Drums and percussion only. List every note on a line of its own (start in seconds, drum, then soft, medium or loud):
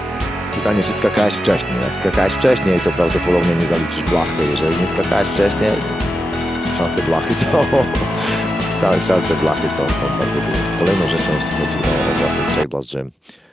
0.20 kick medium
0.20 closed hi-hat medium
0.53 closed hi-hat medium
0.85 closed hi-hat medium
1.17 snare loud
1.17 closed hi-hat medium
1.49 closed hi-hat medium
1.82 closed hi-hat medium
2.14 kick loud
2.14 closed hi-hat medium
2.46 closed hi-hat medium
2.78 closed hi-hat medium
3.10 kick medium
3.10 snare medium
3.42 snare medium
3.59 snare medium
3.74 snare medium
4.07 kick medium
4.07 snare soft
4.07 crash loud
4.39 ride medium
4.71 snare medium
4.71 ride medium
5.03 ride medium
5.36 snare medium
5.36 ride medium
5.68 ride medium
6.00 kick loud
6.00 snare soft
6.00 ride medium
6.33 ride medium
6.65 snare medium
6.65 ride medium
6.97 ride medium
7.30 snare medium
7.30 ride medium
7.62 ride medium
7.95 kick loud
7.95 snare medium
7.95 ride medium
8.27 ride medium
8.60 snare medium
8.60 ride medium
8.92 ride medium
9.24 snare medium
9.24 ride medium
9.57 ride medium
9.88 kick loud
9.88 snare medium
9.88 ride medium
10.22 ride medium
10.54 kick medium
10.54 snare medium
10.54 ride medium
10.86 ride loud
11.19 snare medium
11.19 ride medium
11.51 ride medium
11.84 kick loud
11.84 snare medium
11.84 crash loud
12.16 snare medium
12.16 ride medium
12.48 snare medium
12.48 ride medium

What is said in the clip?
Pytanie, czy skakałeś wcześniej? Jak skakałeś wcześniej, to prawdopodobnie nie zaliczysz blachy. Jeżeli nie skakałeś wcześniej, szanse blachy są. szanse blachy są, są bardzo duże. Kolejną rzeczą, jeśli chodzi o, o właśnie Straight Blast Gym,